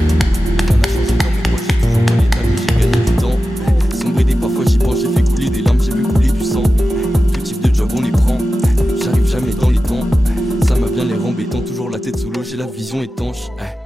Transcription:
0.00 0.22 D#2 medium
0.09 0.19 F3 medium
0.09 closed hi-hat soft
0.09 cabasa medium
0.20 0.72 D#1 medium
0.20 0.32 G3 medium
0.20 finger snap medium
0.20 kick loud
0.20 cabasa medium
0.34 0.44 G3 medium
0.34 closed hi-hat soft
0.34 cabasa medium
0.45 0.52 F4 medium
0.45 cabasa medium
0.58 0.69 G3 medium
0.58 finger snap medium
0.58 closed hi-hat medium
0.58 cabasa medium
0.70 1.04 A#1 medium
0.70 kick loud
0.70 mid tom medium
0.70 cabasa medium
0.83 0.94 G4 loud
0.83 finger snap medium
0.83 closed hi-hat soft
0.83 cabasa medium
0.95 1.07 F4 medium
0.95 cabasa medium
1.08 1.17 A#1 loud
1.08 1.18 F3 medium
1.08 closed hi-hat soft
1.08 cabasa medium
1.20 1.27 G3 loud
1.20 finger snap medium
1.20 kick loud
1.20 cabasa medium
1.34 cabasa medium
1.44 1.55 A#1 loud
1.44 finger snap medium
1.44 cabasa medium
1.58 closed hi-hat soft
1.58 cabasa medium
1.69 finger snap medium
1.69 kick loud
1.69 cabasa medium
1.82 2.20 A#2 medium
1.82 1.89 G3 medium
1.82 closed hi-hat soft
1.82 cabasa soft
1.94 2.06 A#3 medium
1.94 mid tom medium
1.94 cabasa medium
2.07 2.18 F3 medium
2.07 finger snap medium
2.07 closed hi-hat soft
2.07 cabasa soft
2.19 2.52 A#1 medium
2.19 2.31 G3 medium
2.19 kick loud
2.19 cabasa soft
2.32 2.42 G3 medium
2.32 finger snap medium
2.32 closed hi-hat soft
2.32 cabasa medium
2.44 2.51 F4 medium
2.44 mid tom medium
2.44 cabasa medium
2.57 2.68 G3 medium
2.57 closed hi-hat soft
2.57 cabasa medium
2.68 3.02 A#2 medium
2.68 finger snap medium
2.68 kick loud
2.68 cabasa medium
2.82 2.92 G4 loud
2.82 closed hi-hat soft
2.82 cabasa medium
2.94 3.05 F4 medium
2.94 finger snap medium
2.94 mid tom medium
2.94 cabasa soft
3.06 3.15 A#1 medium
3.06 3.17 F3 medium
3.06 closed hi-hat medium
3.06 cabasa medium
3.18 3.25 G3 loud
3.18 kick loud
3.18 cabasa medium
3.32 cabasa soft
3.43 cabasa soft
3.56 cabasa medium
3.68 kick loud
3.68 cabasa soft
3.81 3.87 G3 medium
3.81 cabasa soft
3.92 4.05 A#3 medium
3.92 cabasa medium
4.06 4.16 F3 medium
4.06 cabasa soft
4.17 4.29 G3 medium
4.17 kick loud
4.17 cabasa soft
4.31 4.41 A#3 medium
4.31 cabasa medium
4.42 4.49 F4 medium
4.42 cabasa soft
4.55 4.66 G3 medium
4.55 cabasa medium
4.67 kick loud
4.67 cabasa medium
4.80 4.91 G4 medium
4.80 cabasa medium
4.91 5.04 F4 medium
4.91 cabasa soft
5.05 5.15 F3 medium
5.05 cabasa soft
5.16 5.24 G3 loud
5.16 kick loud
5.16 cabasa medium
5.30 cabasa soft
5.41 cabasa soft
5.54 cabasa medium
5.66 kick loud
5.66 cabasa soft
5.79 5.86 G3 medium
5.79 cabasa soft
5.91 6.03 A3 medium
5.91 cabasa medium
6.04 6.15 F3 medium
6.04 cabasa soft
6.15 6.28 G3 medium
6.15 kick loud
6.15 cabasa soft
6.29 6.39 A3 medium
6.29 cabasa medium
6.40 6.48 F4 medium
6.40 cabasa soft
6.53 6.65 G3 medium
6.53 cabasa soft
6.65 kick loud
6.65 cabasa medium
6.78 6.89 G4 loud
6.78 cabasa medium
6.90 7.02 F4 medium
6.90 cabasa soft
7.03 7.14 F3 medium
7.03 cabasa soft
7.15 7.22 G3 medium
7.15 kick loud
7.15 cabasa medium
7.28 cabasa soft
7.40 cabasa soft
7.53 cabasa medium
7.64 kick loud
7.64 cabasa soft
7.78 7.84 G3 medium
7.78 cabasa soft
7.90 8.01 A#3 medium
7.90 cabasa medium
8.03 8.13 F3 medium
8.03 cabasa soft
8.14 8.26 G3 medium
8.14 kick loud
8.14 cabasa soft
8.28 8.38 A#3 medium
8.28 cabasa medium
8.39 8.46 F4 medium
8.39 cabasa soft
8.53 8.63 G3 medium
8.53 cabasa soft
8.64 kick loud
8.64 cabasa medium
8.78 8.87 G4 medium
8.78 cabasa medium
8.89 9.01 F4 medium
8.89 cabasa soft
9.02 9.12 F3 medium
9.02 cabasa soft
9.13 9.20 G3 medium
9.13 kick loud
9.13 cabasa medium
9.27 cabasa soft
9.39 cabasa soft
9.52 cabasa medium
9.63 kick loud
9.63 cabasa soft
9.76 9.82 G3 medium
9.76 cabasa soft
9.88 10.00 A#3 medium
9.88 cabasa medium
10.01 10.11 F3 medium
10.01 cabasa soft
10.12 10.24 G3 medium
10.12 kick loud
10.12 cabasa soft
10.26 10.36 A#3 medium
10.26 cabasa medium
10.37 10.44 F4 medium
10.37 cabasa soft
10.50 10.61 G3 medium
10.50 cabasa soft
10.62 kick loud
10.62 cabasa medium
10.75 10.86 G4 medium
10.75 cabasa medium
10.87 10.99 F4 medium
10.87 cabasa soft
11.00 11.10 F3 medium
11.00 cabasa soft
11.11 11.34 G3 medium

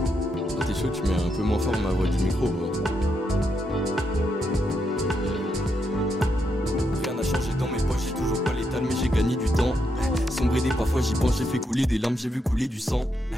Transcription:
0.00 2.25 C4 medium
0.00 1.41 C4 medium
0.00 2.25 E4 medium
0.04 0.18 D2 medium
0.04 2.27 D3 medium
0.04 1.42 E4 medium
0.04 2.27 F#4 medium
0.04 1.43 F#4 medium
0.04 kick loud
0.04 shaker medium
0.09 1.44 A4 medium
0.21 shaker soft
0.34 high conga medium
0.49 0.70 D2 medium
0.49 shaker medium
0.61 kick loud
0.61 cross-stick loud
0.61 shaker medium
0.77 0.87 A1 loud
0.77 high conga medium
0.77 shaker soft
1.05 1.15 D2 medium
1.05 low conga medium
1.05 shaker medium
1.18 kick loud
1.18 high conga medium
1.18 shaker soft
1.34 shaker soft
1.42 2.25 C4 medium
1.42 2.26 E4 medium
1.46 1.84 D2 medium
1.46 2.27 F#4 medium
1.46 2.28 A4 medium
1.62 high conga medium
1.62 shaker medium
1.73 kick loud
1.73 cross-stick loud
1.73 shaker medium
1.89 2.25 A1 loud
1.89 shaker soft
2.01 high conga medium
2.18 shaker medium
2.26 2.42 G1 medium
2.26 6.74 G3 medium
2.26 3.65 B3 medium
2.26 3.66 D4 medium
2.26 6.74 F#4 medium
2.26 8.98 A4 medium
2.26 6.74 B4 medium
2.26 kick loud
2.26 shaker medium
2.31 3.67 F#4 medium
2.31 3.69 A4 medium
2.45 high conga medium
2.45 shaker soft
2.73 2.94 G1 medium
2.73 high conga medium
2.73 shaker medium
2.86 kick loud
2.86 cross-stick loud
2.86 shaker medium
3.01 3.11 D2 loud
3.01 shaker soft
3.29 3.39 G1 loud
3.29 shaker medium
3.42 kick loud
3.42 shaker soft
3.58 shaker soft
3.66 3.82 G1 medium
3.66 4.49 B3 medium
3.66 4.50 D4 medium
3.71 4.52 F#4 medium
3.71 4.53 A4 medium
3.86 shaker medium
3.98 kick loud
3.98 cross-stick loud
3.98 shaker medium
4.14 4.23 D2 medium
4.14 shaker soft
4.41 low conga medium
4.41 shaker medium
4.50 4.66 G1 medium
4.50 5.89 B3 medium
4.50 5.90 D4 medium
4.50 kick loud
4.55 5.92 F#4 medium
4.55 5.93 A4 medium
4.55 shaker medium
4.70 high conga medium
4.70 shaker soft
4.97 5.19 G1 medium
4.97 high conga medium
4.97 shaker medium
5.10 kick loud
5.10 cross-stick loud
5.10 shaker medium
5.26 5.35 D2 medium
5.26 shaker soft
5.54 5.63 G1 medium
5.54 shaker medium
5.66 kick loud
5.66 shaker medium
5.82 shaker soft
5.91 6.06 G1 medium
5.91 6.73 B3 medium
5.91 6.75 D4 medium
5.95 6.76 F#4 medium
5.95 6.77 A4 medium
6.11 shaker medium
6.22 kick loud
6.22 cross-stick loud
6.22 shaker medium
6.38 6.48 D2 medium
6.38 shaker soft
6.66 low conga medium
6.66 shaker medium
6.74 9.00 F3 medium
6.74 8.13 C4 medium
6.74 11.23 C4 medium
6.74 8.14 E4 medium
6.74 11.23 E4 medium
6.78 6.90 F1 loud
6.78 8.16 G4 medium
6.78 8.17 A4 medium
6.78 kick loud
6.78 shaker medium
6.93 high conga medium
6.93 shaker soft
7.22 7.43 F1 medium
7.22 high conga medium
7.22 shaker medium
7.34 kick loud
7.34 cross-stick loud
7.34 shaker medium
7.50 7.59 C2 loud
7.50 shaker soft
7.78 7.88 F1 loud
7.78 shaker medium
7.90 kick loud
7.90 shaker medium
8.07 shaker soft
8.15 8.31 F1 medium
8.15 8.97 C4 medium
8.15 8.99 E4 medium
8.19 9.00 G4 medium
8.19 9.01 A4 medium
8.35 shaker medium
8.46 kick loud
8.46 cross-stick loud
8.46 shaker medium
8.62 8.72 C2 medium
8.62 shaker soft
8.90 low conga medium
8.90 shaker medium
8.98 11.24 D3 medium
8.98 10.38 C4 medium
8.98 10.39 E4 medium
9.02 9.15 D2 loud
9.02 11.64 F#4 loud
9.02 10.40 F#4 medium
9.02 10.41 A4 medium
9.02 kick loud
9.02 shaker medium
9.17 high conga medium
9.17 shaker soft
9.46 9.67 D2 medium
9.46 high conga medium
9.46 shaker medium
9.59 kick loud
9.59 cross-stick loud
9.59 shaker medium
9.74 9.84 A1 medium
9.74 shaker soft
10.02 10.12 D2 medium
10.02 shaker medium
10.15 kick loud
10.15 shaker medium
10.31 shaker soft
10.39 10.80 D2 medium
10.39 11.22 C4 medium
10.39 11.23 E4 medium
10.43 11.24 F#4 medium
10.43 11.25 A4 medium
10.59 shaker medium
10.70 kick loud
10.70 cross-stick loud
10.70 shaker medium
10.86 11.22 D2 medium
10.86 shaker soft
11.14 low conga medium
11.14 shaker medium
11.23 11.39 G1 loud
11.23 11.64 G3 medium
11.23 11.64 B3 medium
11.23 11.64 D4 medium
11.23 11.64 A4 medium
11.23 11.64 B4 loud
11.23 kick loud
11.27 11.64 F#4 medium
11.27 11.64 A4 medium
11.27 shaker medium
11.43 high conga medium
11.43 shaker soft

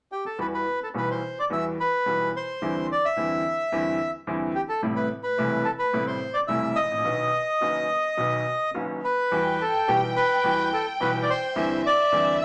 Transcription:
0.12 0.24 G4 soft
0.26 0.40 A4 soft
0.38 0.62 E2 soft
0.38 0.62 E3 soft
0.38 0.62 G3 soft
0.38 0.62 B3 soft
0.38 0.62 F#4 soft
0.38 0.47 B4 soft
0.54 0.80 B4 medium
0.83 0.89 A4 soft
0.94 1.18 B1 medium
0.94 1.18 B2 soft
0.94 1.18 E3 soft
0.94 1.18 G3 soft
0.94 1.18 B3 soft
0.94 1.18 F#4 soft
0.94 1.09 B4 medium
1.11 1.39 C5 medium
1.39 1.45 D5 medium
1.50 1.74 E2 medium
1.50 1.74 E3 medium
1.50 1.74 G3 soft
1.50 1.74 B3 soft
1.50 1.74 F#4 soft
1.50 1.65 E5 medium
1.80 2.31 B4 medium
2.06 2.30 B1 soft
2.06 2.30 B2 soft
2.06 2.30 E3 soft
2.06 2.30 G3 soft
2.06 2.30 B3 soft
2.06 2.30 F#4 soft
2.36 2.87 C5 medium
2.62 2.85 E2 medium
2.62 2.85 D3 soft
2.62 2.85 E3 medium
2.62 2.85 G3 soft
2.62 2.85 C4 soft
2.62 2.85 E4 soft
2.92 3.05 D5 medium
3.05 4.11 E5 medium
3.17 3.40 E2 medium
3.17 3.40 D3 soft
3.17 3.40 E3 medium
3.17 3.40 G3 soft
3.17 3.40 C4 soft
3.17 3.40 E4 soft
3.72 3.96 E2 medium
3.72 3.95 D3 soft
3.72 3.96 E3 medium
3.72 3.96 G3 soft
3.72 3.96 C4 soft
3.72 3.96 E4 medium
4.27 4.51 E2 medium
4.27 4.51 D3 soft
4.27 4.51 E3 medium
4.27 4.51 G3 soft
4.27 4.51 C4 soft
4.27 4.51 E4 medium
4.55 4.61 G4 medium
4.69 4.81 A4 medium
4.82 5.06 A1 medium
4.82 5.06 A2 medium
4.82 5.06 C3 soft
4.82 5.06 G3 soft
4.82 5.06 A3 soft
4.82 5.06 E4 medium
4.96 5.09 B4 medium
5.23 5.67 B4 medium
5.38 5.62 E1 medium
5.38 5.62 E2 medium
5.38 5.62 C3 soft
5.38 5.62 G3 soft
5.38 5.62 A3 soft
5.38 5.62 E4 medium
5.64 5.71 A4 medium
5.79 6.05 B4 medium
5.93 6.17 A1 medium
5.93 6.17 A2 medium
5.93 6.17 C3 medium
5.93 6.17 G3 soft
5.93 6.17 A3 medium
5.93 6.17 E4 medium
6.07 6.36 C5 medium
6.34 6.40 D5 medium
6.48 6.72 E1 medium
6.48 6.73 E2 medium
6.48 6.72 C3 medium
6.48 6.73 G3 soft
6.48 6.73 A3 soft
6.48 6.73 E4 medium
6.48 6.77 E5 medium
6.76 8.70 D#5 medium
6.83 6.91 G#1 soft
6.91 6.98 A1 soft
6.98 7.05 A#1 medium
7.04 7.29 B1 medium
7.04 7.29 B2 medium
7.04 7.29 D#3 soft
7.04 7.29 F#3 soft
7.04 7.29 B3 soft
7.04 7.29 F#4 medium
7.61 7.85 F#1 medium
7.61 7.86 F#2 medium
7.61 7.85 D#3 medium
7.61 7.85 F#3 soft
7.61 7.86 B3 soft
7.61 7.86 F#4 medium
8.17 8.42 B1 medium
8.17 8.42 B2 medium
8.17 8.42 D#3 soft
8.17 8.42 F#3 soft
8.17 8.42 B3 soft
8.17 8.42 F#4 medium
8.74 8.99 F#1 medium
8.74 8.99 F#2 medium
8.74 8.99 D#3 soft
8.74 8.99 F#3 soft
8.74 8.99 B3 soft
8.74 8.99 F#4 medium
9.04 9.63 B4 medium
9.31 9.56 E2 medium
9.31 9.56 E3 medium
9.31 9.56 G3 soft
9.31 9.56 B3 soft
9.31 9.56 F#4 medium
9.31 11.53 G5 medium
9.61 9.90 A4 medium
9.88 10.12 B1 medium
9.88 10.12 B2 medium
9.88 10.12 E3 medium
9.88 10.12 G3 soft
9.88 10.12 B3 soft
9.88 10.12 F#4 medium
9.88 10.01 G4 medium
10.16 10.69 B4 medium
10.44 10.68 E2 medium
10.44 10.68 E3 medium
10.44 10.68 G3 soft
10.44 10.68 B3 soft
10.44 10.68 F#4 medium
10.73 10.86 A4 medium
11.00 11.25 B1 medium
11.00 11.25 B2 medium
11.00 11.24 E3 medium
11.00 11.24 G3 soft
11.00 11.24 B3 soft
11.00 11.25 F#4 medium
11.00 11.11 B4 medium
11.23 11.29 D5 medium
11.30 11.82 C5 medium
11.56 11.80 E2 medium
11.56 11.80 D3 soft
11.56 11.80 E3 medium
11.56 11.80 G3 soft
11.56 11.80 C4 soft
11.56 11.80 E4 medium
11.56 12.45 E5 medium
11.86 12.37 D5 medium
12.12 12.36 E2 medium
12.12 12.36 D3 soft
12.12 12.36 E3 medium
12.12 12.36 G3 soft
12.12 12.36 C4 medium
12.12 12.36 E4 medium
12.41 12.45 E5 medium

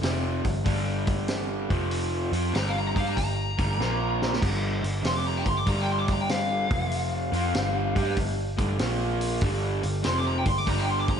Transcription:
0.02 0.41 F1 medium
0.02 0.43 F2 medium
0.02 0.43 C3 medium
0.02 0.44 F3 medium
0.02 snare loud
0.02 open hi-hat medium
0.44 0.64 G1 medium
0.44 0.61 G2 medium
0.44 0.62 D3 medium
0.44 kick medium
0.44 open hi-hat medium
0.65 1.66 G1 medium
0.65 1.68 G2 medium
0.65 1.69 D3 medium
0.65 1.69 G3 loud
0.65 kick medium
0.65 open hi-hat medium
1.07 kick medium
1.07 open hi-hat medium
1.28 snare loud
1.28 open hi-hat medium
1.70 2.29 F1 loud
1.70 2.31 F2 medium
1.70 2.32 C3 medium
1.70 2.31 F3 loud
1.70 kick loud
1.70 open hi-hat medium
1.91 open hi-hat medium
2.32 2.52 F2 loud
2.32 2.53 F3 loud
2.32 2.54 C4 loud
2.32 2.54 F4 loud
2.32 open hi-hat medium
2.52 2.93 G1 medium
2.52 2.93 G2 medium
2.52 2.94 D3 medium
2.52 2.94 G3 medium
2.52 2.68 A#5 loud
2.52 snare loud
2.52 open hi-hat medium
2.68 2.75 F5 medium
2.79 2.87 A#5 loud
2.88 2.92 A#5 medium
2.95 3.15 G2 loud
2.95 3.16 G3 medium
2.95 3.16 D4 medium
2.95 3.17 G4 medium
2.95 3.11 F5 loud
2.95 kick medium
2.95 open hi-hat medium
3.07 3.15 A#5 medium
3.16 3.55 G1 medium
3.16 3.50 G2 medium
3.16 3.50 D3 medium
3.16 4.38 A#5 loud
3.16 kick medium
3.16 open hi-hat medium
3.58 3.78 G1 medium
3.58 3.78 G2 medium
3.58 3.78 D3 loud
3.58 3.79 G3 loud
3.58 kick medium
3.58 open hi-hat medium
3.79 4.38 A#1 medium
3.79 4.41 A#2 medium
3.79 4.41 F3 medium
3.79 4.42 A#3 loud
3.79 snare medium
4.22 snare medium
4.33 snare medium
4.41 4.81 G1 loud
4.41 4.82 G2 medium
4.41 4.82 D3 loud
4.41 4.82 G3 loud
4.41 kick loud
4.41 open hi-hat medium
4.41 crash medium
4.83 5.03 G1 medium
4.83 5.00 G2 medium
4.83 5.00 D3 medium
4.83 open hi-hat medium
5.02 5.43 F1 medium
5.02 5.44 F2 medium
5.02 5.44 C3 medium
5.02 5.45 F3 loud
5.02 snare loud
5.02 open hi-hat medium
5.07 5.16 C6 loud
5.16 5.24 D6 medium
5.27 5.46 A#5 medium
5.37 5.42 G5 loud
5.45 5.65 G1 medium
5.45 5.62 G2 medium
5.45 5.62 D3 medium
5.45 5.58 C6 loud
5.45 kick medium
5.45 open hi-hat medium
5.58 5.66 D6 medium
5.66 6.67 G1 medium
5.66 6.70 G2 loud
5.66 6.71 D3 medium
5.66 6.71 G3 loud
5.66 5.81 A#5 loud
5.66 kick medium
5.66 open hi-hat medium
5.81 5.88 G5 medium
5.92 5.99 C6 loud
5.99 6.04 D6 medium
6.08 kick medium
6.08 open hi-hat medium
6.12 6.21 A#5 medium
6.21 6.29 G5 medium
6.29 8.13 F5 loud
6.29 snare loud
6.29 open hi-hat medium
6.70 7.29 F1 medium
6.70 7.32 F2 medium
6.70 7.32 C3 medium
6.70 7.31 F3 loud
6.70 kick loud
6.70 open hi-hat medium
6.91 open hi-hat medium
7.32 7.52 F2 loud
7.32 7.53 F3 loud
7.32 7.54 C4 loud
7.32 7.54 F4 loud
7.32 open hi-hat medium
7.54 7.93 G1 medium
7.54 7.95 G2 medium
7.54 7.95 D3 medium
7.54 7.94 G3 medium
7.54 snare loud
7.54 open hi-hat medium
7.95 8.16 G2 medium
7.95 8.16 G3 medium
7.95 8.17 D4 medium
7.95 8.17 G4 loud
7.95 kick medium
7.95 open hi-hat medium
8.17 8.55 G1 medium
8.17 8.50 G2 medium
8.17 8.51 D3 medium
8.17 kick medium
8.17 open hi-hat medium
8.57 8.78 G1 loud
8.57 8.78 G2 loud
8.57 8.78 D3 loud
8.57 8.78 G3 loud
8.57 kick loud
8.57 open hi-hat medium
8.79 9.39 A#1 medium
8.79 9.41 A#2 medium
8.79 9.41 F3 loud
8.79 9.42 A#3 loud
8.79 snare loud
8.79 open hi-hat medium
9.21 open hi-hat medium
9.41 9.81 G1 loud
9.41 9.81 G2 loud
9.41 9.82 D3 medium
9.41 9.83 G3 loud
9.41 kick loud
9.41 open hi-hat medium
9.83 10.03 G1 medium
9.83 10.00 G2 medium
9.83 10.00 D3 medium
9.83 open hi-hat medium
10.03 10.44 F1 medium
10.03 10.44 F2 medium
10.03 10.44 C3 medium
10.03 10.45 F3 loud
10.03 10.18 C6 loud
10.03 snare loud
10.03 open hi-hat medium
10.19 10.25 D6 medium
10.27 10.38 A#5 loud
10.38 10.42 G5 loud
10.45 10.66 G1 medium
10.45 10.62 G2 medium
10.45 10.63 D3 medium
10.45 10.58 C6 loud
10.45 kick medium
10.45 open hi-hat medium
10.58 10.66 D6 loud
10.67 11.20 G1 loud
10.67 11.20 G2 loud
10.67 11.20 D3 loud
10.67 11.20 G3 loud
10.67 10.82 A#5 loud
10.67 kick medium
10.67 open hi-hat medium
10.78 10.86 G5 medium
10.90 11.00 C6 loud
11.00 11.04 D6 loud
11.08 11.20 A#5 loud
11.08 kick loud
11.08 open hi-hat medium

